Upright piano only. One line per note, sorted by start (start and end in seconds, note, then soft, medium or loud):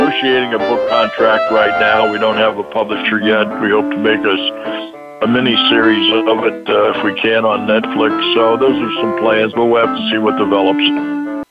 0.01 0.16 C4 medium
0.01 0.16 E4 medium
0.01 0.16 G4 medium
0.59 0.73 A#3 medium
0.59 0.74 D4 medium
0.59 0.74 G4 medium
1.17 1.32 A#3 medium
1.17 1.32 D4 medium
1.17 1.32 G4 medium
1.75 1.90 A3 medium
1.75 1.90 C4 medium
1.75 1.90 F4 medium
2.32 2.47 A3 medium
2.32 2.47 C4 medium
2.32 2.48 F4 medium
2.91 3.06 A3 medium
2.91 3.06 D4 medium
2.91 3.06 F4 medium
3.51 3.64 A3 medium
3.51 3.65 D4 soft
3.51 3.65 F4 medium
4.08 4.22 A3 medium
4.08 4.22 C4 medium
4.08 4.22 E4 medium
4.65 4.79 A3 medium
4.65 4.80 C4 medium
4.65 4.80 E4 medium
5.21 5.36 A3 medium
5.21 5.37 D4 medium
5.21 5.37 F4 medium
5.79 5.94 A3 medium
5.79 5.94 D4 medium
5.79 5.95 F4 medium
6.37 6.52 G#3 medium
6.37 6.52 B3 soft
6.37 6.53 E4 medium
6.94 7.09 G#3 medium
6.94 7.09 B3 medium
6.94 7.10 D4 medium
7.52 7.67 F3 medium
7.52 7.67 A3 medium
7.52 7.67 D4 medium
8.09 8.24 F3 medium
8.09 8.25 A3 medium
8.09 8.25 F4 medium
8.67 8.82 E3 medium
8.67 8.82 A3 medium
8.67 8.82 C4 medium
9.25 9.40 E3 medium
9.25 9.40 A3 medium
9.25 9.40 B3 medium
9.82 9.97 F3 medium
9.82 9.97 A3 medium
9.82 9.97 D4 medium
10.40 10.54 F3 medium
10.40 10.55 A3 medium
10.40 10.55 E4 medium
10.96 11.10 F3 medium
10.96 11.11 A3 medium
10.96 11.11 D4 medium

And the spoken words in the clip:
negotiating a book contract right now. We don't have a publisher yet. We hope to make us a mini series of it uh, if we can on Netflix. So those are some plans, but we'll have to see what develops.